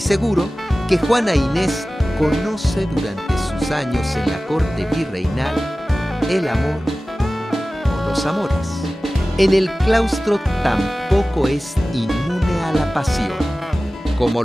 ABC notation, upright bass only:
X:1
M:4/4
L:1/8
Q:"Swing" 1/4=184
K:Amix
V:1 name="Upright bass" clef=bass
D,,3 z A,,,3 z | A,,,3 z E,,,3 z | A,,,3 z E,,,3 z | D,,3 z A,,,3 z |
D,,3 z A,,,3 z | ^D,,3 z A,,3 z | A,,,3 z E,,3 z | E,,,3 z B,,,3 z |
E,,,3 z B,,,3 z | A,,, z A,,, z G,,, z F,,, z | E,,, z D,, z C,, z B,,, z |]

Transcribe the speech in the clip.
seguro que Juana Inés conoce durante sus años en la corte virreinal el amor o los amores. En el claustro tampoco es inmune a la pasión, como